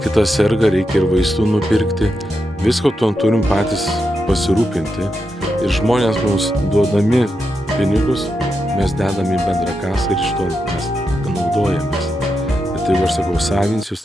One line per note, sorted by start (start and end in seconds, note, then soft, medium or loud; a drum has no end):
0.00 0.26 D#2 medium
0.00 0.31 D#3 medium
0.00 1.12 C#4 medium
0.00 1.13 F4 medium
0.00 1.14 G4 medium
0.00 1.15 A#4 medium
0.00 0.65 C5 loud
0.00 closed hi-hat medium
0.05 0.32 A#3 medium
0.05 0.33 C#4 medium
0.05 0.33 G4 medium
0.32 0.77 C#2 medium
0.32 0.59 D#3 medium
0.32 0.60 A#3 medium
0.32 0.61 C#4 medium
0.32 0.61 G4 medium
0.32 closed hi-hat medium
0.60 1.16 D#3 medium
0.60 1.17 A#3 medium
0.60 1.17 C#4 medium
0.60 1.18 G4 medium
0.60 0.90 C#5 loud
0.60 closed hi-hat medium
0.88 1.11 C#2 medium
0.88 cross-stick medium
0.88 closed hi-hat soft
0.94 1.18 A#4 medium
1.15 1.39 D#2 loud
1.15 1.61 D#3 medium
1.15 1.61 A#3 medium
1.15 3.10 C#4 medium
1.15 1.61 C#4 medium
1.15 3.11 F4 medium
1.15 3.12 G4 medium
1.15 1.60 G4 medium
1.15 kick loud
1.15 closed hi-hat medium
1.20 2.84 A#4 loud
1.20 3.13 A#4 medium
1.45 closed hi-hat medium
1.61 1.71 D#2 medium
1.61 2.02 A#3 soft
1.61 2.03 C#4 soft
1.61 2.02 G4 medium
1.61 cross-stick medium
1.73 1.96 F2 medium
1.73 closed hi-hat medium
2.01 2.24 G2 medium
2.01 2.29 D#3 medium
2.01 2.30 A#3 medium
2.01 2.31 C#4 medium
2.01 kick medium
2.01 closed hi-hat soft
2.05 2.32 G4 medium
2.29 2.52 D#2 medium
2.29 2.57 D#3 medium
2.29 2.58 A#3 medium
2.29 2.59 C#4 medium
2.29 2.60 G4 medium
2.29 closed hi-hat medium
2.57 2.80 F2 medium
2.57 2.84 D#3 medium
2.57 2.85 A#3 medium
2.57 2.86 C#4 medium
2.57 2.87 G4 medium
2.57 closed hi-hat medium
2.85 3.43 D#3 medium
2.85 3.43 A#3 medium
2.85 3.44 C#4 medium
2.85 3.44 G4 medium
3.13 3.42 C#4 soft
3.13 3.42 F4 soft
3.13 3.43 G4 soft
3.13 3.43 A#4 medium
3.13 3.48 C#5 medium
3.41 3.78 G#1 loud
3.41 5.67 F3 medium
3.41 5.67 G#3 medium
3.41 3.87 G#3 medium
3.41 5.36 C4 medium
3.41 5.67 C4 medium
3.41 3.87 C4 medium
3.41 5.37 D#4 medium
3.41 3.87 F4 medium
3.41 5.38 F4 medium
3.41 kick loud
3.41 crash loud
3.41 tambourine medium
3.45 5.38 A#4 medium
3.45 3.87 C5 medium
3.45 3.85 D#5 medium
3.45 3.75 D#5 loud
3.57 shaker soft
3.70 4.29 F5 loud
3.70 closed hi-hat medium
3.70 tambourine medium
3.70 shaker medium
3.86 4.19 D#2 medium
3.86 4.16 F4 soft
3.86 4.15 C5 medium
3.86 4.13 D#5 medium
3.86 cross-stick medium
3.86 tambourine soft
3.86 shaker soft
3.99 closed hi-hat medium
3.99 tambourine medium
3.99 shaker medium
4.14 4.84 F4 soft
4.14 4.85 C5 soft
4.14 4.87 D#5 medium
4.14 shaker medium
4.28 4.50 D#2 medium
4.28 4.61 F5 medium
4.28 kick medium
4.28 closed hi-hat medium
4.28 tambourine soft
4.28 shaker medium
4.45 shaker medium
4.56 4.79 G#2 loud
4.56 5.15 D#5 medium
4.56 closed hi-hat medium
4.56 tambourine soft
4.56 shaker medium
4.73 tambourine soft
4.73 shaker medium
4.84 5.30 G#1 medium
4.84 5.12 C4 medium
4.84 5.12 F4 medium
4.84 5.14 C5 medium
4.84 5.14 D#5 medium
4.84 closed hi-hat medium
4.84 tambourine soft
4.84 shaker medium
5.01 shaker medium
5.13 5.39 C4 medium
5.13 5.41 F4 medium
5.13 5.42 C5 medium
5.13 5.42 D#5 medium
5.13 closed hi-hat medium
5.13 tambourine medium
5.13 shaker medium
5.28 shaker medium
5.40 5.64 G1 loud
5.40 5.69 C4 medium
5.40 5.69 C4 soft
5.40 5.69 D#4 soft
5.40 5.70 F4 medium
5.40 5.68 F4 soft
5.40 5.70 A#4 medium
5.40 5.70 C5 medium
5.40 5.70 D#5 medium
5.40 cross-stick medium
5.40 closed hi-hat medium
5.40 tambourine soft
5.40 shaker soft
5.47 5.70 C5 medium
5.58 shaker medium
5.68 6.05 G#1 loud
5.68 7.93 D#3 medium
5.68 6.13 G#3 medium
5.68 7.91 C#4 medium
5.68 9.89 C#4 medium
5.68 6.13 C#4 medium
5.68 7.91 F4 medium
5.68 7.93 G4 medium
5.68 6.14 G4 medium
5.68 7.92 G4 medium
5.68 6.13 A#4 medium
5.68 6.11 D#5 medium
5.68 kick loud
5.68 closed hi-hat medium
5.68 tambourine medium
5.68 shaker medium
5.72 7.93 A#4 medium
5.72 5.98 D#5 loud
5.85 shaker soft
5.98 6.59 C#5 loud
5.98 closed hi-hat medium
5.98 tambourine soft
5.98 shaker medium
6.12 6.46 A#1 medium
6.12 6.43 G4 soft
6.12 6.41 A#4 soft
6.12 6.39 D#5 soft
6.12 cross-stick loud
6.12 tambourine soft
6.12 shaker soft
6.27 closed hi-hat medium
6.27 tambourine medium
6.27 shaker medium
6.41 7.10 G4 soft
6.41 7.12 A#4 soft
6.41 7.10 D#5 medium
6.41 shaker medium
6.54 6.77 C#2 medium
6.54 7.12 D#5 medium
6.54 kick medium
6.54 closed hi-hat medium
6.54 tambourine soft
6.54 shaker medium
6.71 tambourine soft
6.71 shaker medium
6.82 7.05 G#2 loud
6.82 closed hi-hat medium
6.82 tambourine soft
6.82 shaker medium
6.99 tambourine soft
6.99 shaker medium
7.10 7.34 G2 medium
7.10 7.37 C#4 medium
7.10 7.39 G4 medium
7.10 7.40 A#4 medium
7.10 7.40 D#5 medium
7.10 closed hi-hat medium
7.10 tambourine soft
7.10 shaker medium
7.27 shaker medium
7.38 7.61 C2 medium
7.38 7.66 C#4 medium
7.38 7.67 G4 medium
7.38 7.68 A#4 medium
7.38 7.68 D#5 medium
7.38 closed hi-hat medium
7.38 tambourine medium
7.38 shaker medium
7.55 shaker medium
7.67 7.90 C#2 medium
7.67 7.95 C#4 medium
7.67 7.96 G4 medium
7.67 7.96 A#4 medium
7.67 7.97 D#5 medium
7.67 8.29 D#5 loud
7.67 cross-stick medium
7.67 closed hi-hat medium
7.67 tambourine medium
7.67 shaker medium
7.84 shaker medium
7.94 8.31 G#1 loud
7.94 9.91 F3 medium
7.94 8.40 G#3 medium
7.94 9.91 A#3 medium
7.94 8.40 C#4 medium
7.94 9.89 D#4 medium
7.94 9.90 F4 medium
7.94 8.40 G#4 medium
7.94 9.90 G#4 medium
7.94 8.40 A#4 medium
7.94 8.39 F5 medium
7.94 kick loud
7.94 closed hi-hat medium
7.94 tambourine medium
7.94 shaker medium
7.99 9.91 A#4 medium
8.11 shaker soft
8.24 8.85 F5 loud
8.24 closed hi-hat medium
8.24 tambourine medium
8.24 shaker medium
8.39 8.72 C#2 medium
8.39 8.70 G#4 soft
8.39 8.68 A#4 soft
8.39 8.67 F5 medium
8.39 cross-stick medium
8.39 shaker soft
8.51 closed hi-hat medium
8.51 tambourine medium
8.51 shaker medium
8.68 9.37 G#4 soft
8.68 9.38 A#4 soft
8.68 9.37 F5 medium
8.68 tambourine soft
8.68 shaker medium
8.80 9.03 C#2 medium
8.80 9.14 G#5 loud
8.80 kick medium
8.80 closed hi-hat soft
8.80 tambourine soft
8.80 shaker medium
8.97 shaker soft
9.08 9.32 G#2 loud
9.08 9.70 F5 loud
9.08 closed hi-hat medium
9.08 tambourine soft
9.08 shaker medium
9.25 shaker medium
9.36 9.82 G#1 medium
9.36 9.63 C#4 medium
9.36 9.65 G#4 medium
9.36 9.66 A#4 medium
9.36 9.67 F5 medium
9.36 closed hi-hat medium
9.36 tambourine soft
9.36 shaker medium
9.53 shaker medium
9.65 9.92 C#4 medium
9.65 9.94 G#4 medium
9.65 9.94 A#4 medium
9.65 9.95 F5 medium
9.65 closed hi-hat medium
9.65 tambourine medium
9.65 shaker medium
9.69 9.95 G#5 loud
9.81 shaker medium
9.92 10.16 G#1 loud
9.92 12.46 D#3 medium
9.92 11.87 C#4 medium
9.92 10.21 C#4 medium
9.92 12.46 C#4 medium
9.92 11.88 F4 medium
9.92 12.46 G4 medium
9.92 10.21 G4 medium
9.92 11.89 G4 medium
9.92 10.22 A#4 medium
9.92 10.23 D#5 medium
9.92 kick loud
9.92 cross-stick medium
9.92 closed hi-hat medium
9.92 tambourine soft
9.92 shaker soft
9.97 11.90 A#4 medium
9.97 10.54 G5 loud
10.10 shaker medium
10.21 10.57 G#1 loud
10.21 10.66 G#3 medium
10.21 10.66 C#4 medium
10.21 10.66 G4 medium
10.21 10.66 A#4 medium
10.21 10.65 D#5 medium
10.21 closed hi-hat medium
10.21 tambourine medium
10.21 shaker medium
10.37 shaker soft
10.50 10.82 F5 loud
10.50 closed hi-hat medium
10.50 tambourine medium
10.50 shaker medium
10.65 10.98 A#1 medium
10.65 10.96 G4 soft
10.65 10.95 A#4 medium
10.65 10.94 D#5 medium
10.65 cross-stick medium
10.65 tambourine soft
10.65 shaker soft
10.78 11.08 G5 loud
10.78 closed hi-hat medium
10.78 tambourine medium
10.78 shaker medium
10.95 11.64 G4 soft
10.95 11.65 A#4 soft
10.95 11.66 D#5 soft
10.95 tambourine soft
10.95 shaker medium
11.07 11.29 C#2 medium
11.07 11.35 G5 medium
11.07 kick medium
11.07 closed hi-hat medium
11.07 tambourine soft
11.07 shaker medium
11.23 tambourine soft
11.23 shaker medium
11.35 11.57 G#2 loud
11.35 11.66 F5 loud
11.35 closed hi-hat medium
11.35 tambourine soft
11.35 shaker medium
11.52 tambourine soft
11.52 shaker medium
11.62 11.85 C#2 medium
11.62 11.91 C#4 medium
11.62 11.92 G4 medium
11.62 11.93 A#4 medium
11.62 11.96 D#5 medium
11.62 closed hi-hat medium
11.62 tambourine soft
11.62 shaker medium
11.67 11.93 D#5 medium
11.80 shaker medium
11.90 12.13 D#2 medium
11.90 12.48 C#4 medium
11.90 12.19 C#4 medium
11.90 12.49 F4 soft
11.90 12.49 G4 soft
11.90 12.20 G4 medium
11.90 12.21 A#4 medium
11.90 12.50 A#4 medium
11.90 12.21 C#5 medium
11.90 cross-stick loud
11.90 closed hi-hat medium
11.90 tambourine medium
11.90 shaker medium
11.95 12.22 D#5 medium
12.08 shaker medium
12.19 12.42 C2 medium
12.19 12.48 C#4 medium
12.19 12.49 G4 medium
12.19 12.49 A#4 medium
12.19 12.50 C#5 medium
12.19 cross-stick medium
12.19 closed hi-hat medium
12.19 tambourine soft
12.19 shaker medium
12.23 12.49 D#5 medium
12.37 shaker medium
12.47 12.83 G#1 loud
12.47 13.83 F3 medium
12.47 12.92 G#3 medium
12.47 13.83 G#3 medium
12.47 13.83 C4 medium
12.47 12.92 C4 medium
12.47 13.83 C4 medium
12.47 13.83 D#4 medium
12.47 12.92 F4 medium
12.47 13.83 F4 medium
12.47 12.92 C5 medium
12.47 12.79 D#5 loud
12.47 12.90 D#5 medium
12.47 kick loud
12.47 closed hi-hat medium
12.47 tambourine medium
12.47 shaker medium
12.52 13.83 A#4 medium
12.65 shaker medium
12.77 13.34 F5 loud
12.77 closed hi-hat medium
12.77 tambourine medium
12.77 shaker medium
12.91 13.24 D#2 medium
12.91 13.21 F4 soft
12.91 13.20 C5 medium
12.91 13.18 D#5 medium
12.91 cross-stick medium
12.91 tambourine soft
12.91 shaker soft
13.06 closed hi-hat medium
13.06 tambourine medium
13.06 shaker medium
13.20 13.83 F4 soft
13.20 13.83 C5 medium
13.20 13.83 D#5 medium
13.20 shaker medium
13.33 13.56 D#2 medium
13.33 13.64 F5 medium
13.33 kick medium
13.33 closed hi-hat medium
13.33 tambourine soft
13.33 shaker medium
13.50 shaker medium
13.61 13.83 G#2 loud
13.61 13.83 D#5 medium
13.61 closed hi-hat medium
13.61 tambourine soft
13.61 shaker medium
13.78 tambourine soft
13.78 shaker medium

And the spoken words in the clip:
kitas serga, reikia ir vaistų nupirkti. Visko to turim patys pasirūpinti ir žmonės mums duodami pinigus, mes dedame į bendrą kasą ir iš to mes naudojamės. Bet jeigu aš sakau savinsius,